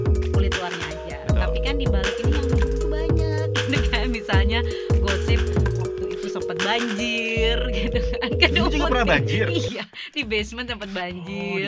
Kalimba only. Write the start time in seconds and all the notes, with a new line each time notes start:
Already playing: G#4
0.16 F#4
0.34 A#4
0.91 D#5
1.29 D#5
1.48 B4
1.67 A#4
1.86 B4
2.05 A#4
2.23 G#4
2.43 A#4
2.62 G#4
2.81 G#4
3.00 A#4
3.19 G#4
3.38 B4
3.57 B4
3.75 G#4
3.95 G#4
4.33 A#4
4.52 G#4
4.71 F#4
4.90 A#4
5.09 G#4
5.28 F#4
5.47 G#4
5.66 F#4
5.85 F#4
6.03 G#4
6.23 F#4
6.41 A#4
6.99 D#5
7.37 D#5
7.55 B4
7.75 A#4
7.94 B4
8.13 A#4
8.31 G#4
8.51 A#4
8.70 G#4
8.88 G#4
9.08 A#4
9.26 G#4
9.45 B4
9.64 B4